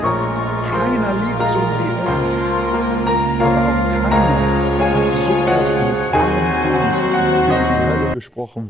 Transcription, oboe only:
\new Staff \with { instrumentName = "Oboe" } { \time 3/4 \key bes \dorian \tempo 4 = 89 bes'2 bes'4 | bes'4. r8 bes'4 | \key des \major des''4 des''2 | c''2 c''4 | }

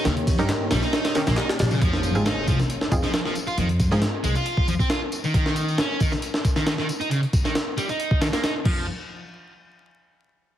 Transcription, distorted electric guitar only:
\new Staff \with { instrumentName = "Distorted electric guitar" } { \clef bass \time 4/4 \key f \minor \tempo 4 = 136 des16 r8 ees16 r8 g16 ees'8. ees16 bes16 ees'16 r8 des16 | f4 ees'8 f16 r4 f16 f16 f16 r16 f'16 | ees16 r8 f16 r8 aes16 f'8. f16 c'16 f'16 r8 ees16 | ees4 des'8 ees16 r4 ees16 ees16 ees16 r16 ees'16 |
des16 r8 ees16 r8 g16 ees'8. ees16 bes16 ees'16 r16 f8 | r1 | }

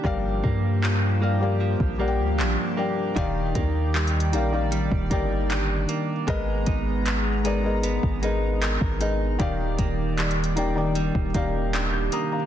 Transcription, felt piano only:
\new Staff \with { instrumentName = "Felt piano" } { \time 4/4 \key ees \major \tempo 4 = 77 << { r1 | r1 | r1 | r2. r16 <d''' g'''>16 <bes'' ees'''>16 <f'' bes''>16 | } \\ { <g g' bes' d'' f''>4~ <g g' bes' d'' f''>16 r16 <g g' bes' d'' f''>16 <g g' bes' d'' f''>8. <g g' bes' d'' ges'' g''>8. r16 <g g' bes' d'' g''>8 | <ees ees' g' d'' f''>4~ <ees ees' g' d'' f''>16 r16 <ees ees' g' d'' f''>16 <ees ees' g' d'' f''>8. <ees ees' g' d'' g''>4~ <ees ees' g' d'' g''>16 r16 | <aes aes' bes' ces'' ees''>4~ <aes aes' bes' ces'' ees''>16 r16 <aes aes' bes' ces'' d''>16 <aes aes' bes' ces'' ees''>8. <aes aes' bes' ces'' ees''>8. r16 <aes aes' bes' ces'' ees''>8 | <ees ees' g' d'' f''>4~ <ees ees' g' d'' f''>16 r16 <ees ees' g' d'' g''>16 <ees ees' g' d'' g''>8. <ees ees' g' d'' f''>4~ <ees ees' g' d'' f''>16 r16 | } >> }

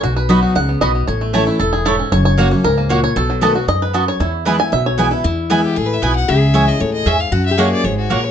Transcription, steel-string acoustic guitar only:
\new Staff \with { instrumentName = "Steel-string acoustic guitar" } { \clef bass \time 4/4 \key e \major \tempo 4 = 231 << { r4 <fis b dis' fis'>4 r2 | r4 <e a cis' e'>4 r2 | r4 <fis ais cis' fis'>8 <cis' fis'>8 r2 | r4 <dis a b fis'>8 <b fis'>8 r2 |
r4 <e gis b e'>8 <b e'>8 r4 <e gis b e'>8 <b e'>8 | r4 <e gis b e'>4 r2 | r4 <e gis cis' e'>8 <cis' e'>8 r2 | r4 <fis ais cis' fis'>4 r2 | } \\ { b,2 cis4 b,4 | a,2 a,4 gis,4 | fis,2 gis,4 ais,4 | b,2 gis,4 fis,4 |
e,2 b,2 | e,2 a,4 b,4 | cis2 a,4 gis,4 | fis,2 gis,4 ais,4 | } >> }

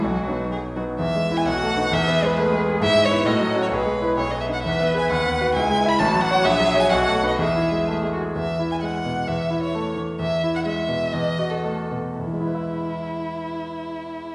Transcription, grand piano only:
\new Staff \with { instrumentName = "Grand piano" } { \time 2/4 \key e \major \tempo 4 = 129 b,,8 <fis b dis'>4 <fis b dis'>8 | \tuplet 3/2 { e,8 gis8 <b e'>8 b,,8 a8 <b dis'>8 } | \tuplet 3/2 { e,8 b8 gis8 a8 gis8 gis'8 } | \tuplet 3/2 { gis,8 gis8 <b e'>8 a,8 fis8 <cis' fis'>8 } |
\tuplet 3/2 { b,,8 gis8 <e' b'>8 b,,8 b8 <dis' b'>8 } | \tuplet 3/2 { e,8 b8 <gis' b'>8 dis,8 b8 <fis' b'>8 } | \tuplet 3/2 { cis,8 gis8 <e' e''>8 a,,8 fis8 <fis' cis''>8 } | \tuplet 3/2 { ais,,8 fis8 <fis' cis''>8 b,,8 a8 <dis' b'>8 } |
\tuplet 3/2 { e,8 e'8 gis8 a8 gis8 gis'8 } | e,8 e'8 gis8 b,8 | e,8 e'8 a8 e8 | e,8 e'8 gis8 b,8 |
e,8 fis'8 a8 b,8 | <e, e gis e' b' e''>2~ | <e, e gis e' b' e''>2 | }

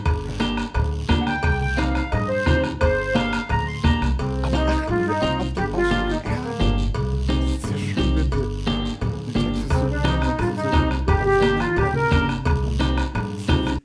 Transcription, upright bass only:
\new Staff \with { instrumentName = "Upright bass" } { \clef bass \time 4/4 \key c \minor \tempo 4 = 174 g,,2 d,4 d,4 | c,2 g,4 d,4 | g,,2 d,4 bes,,8 c,8 | c,2 g,4 c,4 |
g,,2 d,4 g,,4 | c,2 g,4 c,4 | g,,2 d,4 g,,4 | c,2 g,4 c,4 |
g,,2 d,4 g,,4 | c,2 g,4 c,4 | }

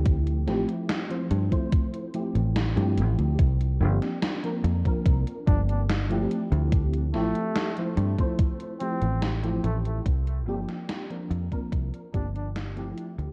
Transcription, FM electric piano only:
\new Staff \with { instrumentName = "FM electric piano" } { \time 4/4 \key c \mixolydian \tempo 4 = 72 <f a c' e' g'>8 <f a c' e' g'>8. <f a c' e' c''>8 <f a c' e' c''>8. <f a c' e' g'>8. <f a c' e' g'>8. | r8 <f bes c' d' g'>8. <f bes c' d' bes'>8 <f bes c' d' bes'>8. <f bes c' d' g'>8. <f a c' e' g'>8.~ | <f a c' e' g'>8 <f a c' e' g'>8. <f a c' e' c''>8 <f a c' e' c''>8. <f a c' e' g'>8. <f a c' e' g'>8. | r8 <f bes c' d' g'>8. <f bes c' d' bes'>8 <f bes c' d' bes'>8. <f bes c' d' g'>8. <f a c' e' g'>8. | }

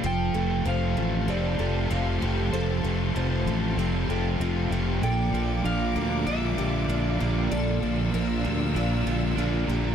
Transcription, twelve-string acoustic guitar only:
\new Staff \with { instrumentName = "Twelve-string acoustic guitar" } { \time 4/4 \key f \major \tempo 4 = 96 a'8 a'8 c''8 a'8 g'8 a'8 f'8 g'8 | a'8 a'8 c''8 a'8 g'8 a'8 f'8 g'8 | a'8 a'8 bes'8 g'8 f'8 g'8 f'8 g'8 | a'8 a'8 bes'8 g'8 f'8 g'8 f'8 g'8 | }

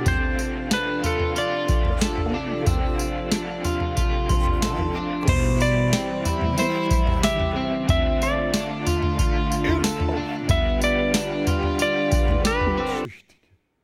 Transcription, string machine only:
\new Staff \with { instrumentName = "String machine" } { \time 4/4 \key d \dorian \tempo 4 = 92 <c f d' a'>1~ | <c f d' a'>1 | <e g e' g'>1 | <d a f' a'>1 |
<d g f' b'>1 | }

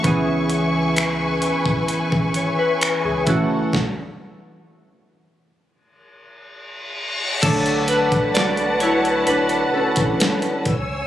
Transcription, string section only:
\new Staff \with { instrumentName = "String section" } { \time 4/4 \key b \dorian \tempo 4 = 65 << { <e'' cis'''>1 | r1 | <fis'' a''>2.~ <fis'' a''>8 <gis'' e'''>8 | } \\ { <b' gis''>2.~ <b' gis''>8 <a' fis''>8 | r1 | b'2.~ b'8 cis''8 | } >> }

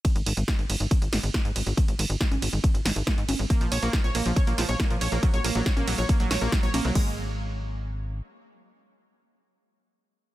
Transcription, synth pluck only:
\new Staff \with { instrumentName = "Synth pluck" } { \time 4/4 \key ges \lydian \tempo 4 = 139 r1 | r1 | bes16 f16 des''16 bes16 f16 des''16 bes16 f16 des''16 bes16 f16 des''16 bes16 f16 des''16 bes16 | ges16 des''16 bes16 ges16 des''16 bes16 ges16 des''16 bes16 ges16 des''16 bes16 ges16 des''16 bes16 ges16 |
aes8 r2. r8 | r1 | }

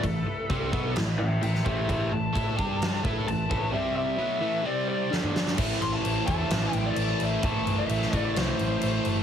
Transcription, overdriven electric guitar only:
\new Staff \with { instrumentName = "Overdriven electric guitar" } { \clef bass \time 4/4 \key a \minor \tempo 4 = 130 <a, e>8 r8 <c g c'>8 <b, fis b>8 <a, e>8 <a, e>8 <a, e>8 <a, e a>8 | <a, e a>8 <a, e>8 <a e' a'>8 <g d' g'>4 <a e' a'>8 <a, e>8 <a, e a>8 | <c g c'>4 <b, fis b>8 <a, e a>8 <c g c'>4 <g, d g>4 | <a, e a>4. <a, e a>2~ <a, e a>8 |
<a, e a>4. <a, e a>2~ <a, e a>8 | }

